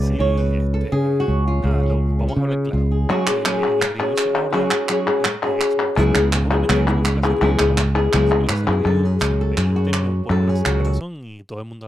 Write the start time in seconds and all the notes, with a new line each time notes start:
Already playing: C#2 C#3 F#3 B3 D5
0.02 B4
0.19 C#2 C#3 C#5
0.37 B4
0.74 A4
0.92 C#3 G#4
1.20 F#4
1.28 C#2 C#4
1.48 F4
1.63 C#2 C#3
1.83 C#4
2.19 B3
2.28 C#4
2.36 C#3
2.73 C#2 F4
2.91 G#4
3.09 C#3 F#3 C#4 F#4 G#4
3.27 C#4 F#4 G#4, clap
3.45 F#3 C#4 F#4 G#4, clap
3.62 C#4 F#4 G#4
3.81 muted nylon-string guitar stroke, clap
3.99 C#4 F#4 G#4
4.18 clap
4.35 clap
4.53 C#3 F#3 C#4 F#4 G#4
4.71 C#4 F#4 G#4, clap
4.89 F#3 C#4 F#4 G#4, clap
5.07 C#4 F#4 G#4
5.24 muted nylon-string guitar stroke, clap
5.43 C#4 F#4 G#4
5.61 clap
5.97 C#2 C#3 F#3 B3 E4 G#4
6.15 C#2 B3 E4 G#4, clap
6.33 muted nylon-string guitar stroke, clap
6.52 B3 E4 G#4
6.69 C#2 C#3 F#3 B3 E4 G#4, clap
6.87 B3 E4 G#4
7.05 muted nylon-string guitar stroke, clap
7.24 B3 E4 G#4
7.41 C#2 C#3 F#3 B3 E4 G#4
7.59 C#2 B3 E4 G#4, clap
7.77 muted nylon-string guitar stroke, clap
7.95 B3 E4 G#4
8.13 C#2 C#3 F#3 B3 E4 G#4, clap
8.31 B3 E4 G#4
8.49 G#2 B4, muted nylon-string guitar stroke, clap
8.67 F#2 B3 E4 G#4
8.85 F#2 F#3 A4
9.03 C#4 G#4
9.21 C#2 F#4, clap
9.41 A4
9.57 F#2 G#4, clap
9.76 F#4
9.93 clap
10.30 F#2 F#3 A4
10.48 C#4 G#4
10.65 C#2 F#4, clap
10.84 A4